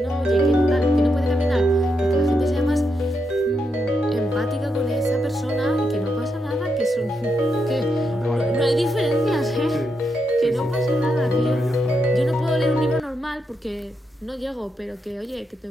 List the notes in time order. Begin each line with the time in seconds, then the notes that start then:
Already playing: E2
0.10 F#5
0.25 G4 D5
0.39 D4 C#5
0.54 F#4 F#5
0.68 D5
0.82 D4 B4
0.98 D5
1.26 B4
1.40 B4 D5
1.55 G4 B4
1.83 F#5
1.99 G4 D5
2.13 D4 C#5
2.28 F#4 F#5
2.42 D5
2.56 D4 B4
2.71 D5
3.00 B4
3.14 B4 D5
3.29 G4 B4
3.45 G#2
3.59 G#5
3.74 B4 D#5
3.88 D#4 C#5
4.03 G#4 G#5
4.17 D#5
4.32 D#4 B4
4.48 D#5
4.75 B4
4.89 C#5 D#5
5.05 B4
5.35 G#5
5.49 B4 D#5
5.64 D#4 C#5
5.78 G#4 G#5
5.93 D#5
6.06 D#4 B4
6.22 D#5
6.51 B4
6.65 C#5 D#5
6.80 B4
6.95 A#2
7.09 G#5
7.24 A#4 D#5
7.39 D#4 C#5
7.53 G#4 G#5
7.68 D#5
7.82 D#4 A#4
7.96 D#5
8.25 A#4
8.40 C#5 D#5
8.55 A#4
8.84 G#5
8.97 A#4 D#5
9.11 D#4 C#5
9.27 G#4 G#5
9.42 D#5
9.55 D#4 A#4
9.71 D#5
10.00 A#4
10.15 C#5 D#5
10.29 A#4
10.44 B2
10.59 A#5
10.73 B4 D#5
10.88 D#4 C#5
11.02 A#4 A#5
11.17 D#5
11.31 D#4 B4
11.45 D#5
11.74 B4
11.88 C#5 D#5
12.04 B4
12.33 A#5
12.48 B4 D#5
12.62 D#4 C#5
12.76 A#4 A#5
12.91 D#5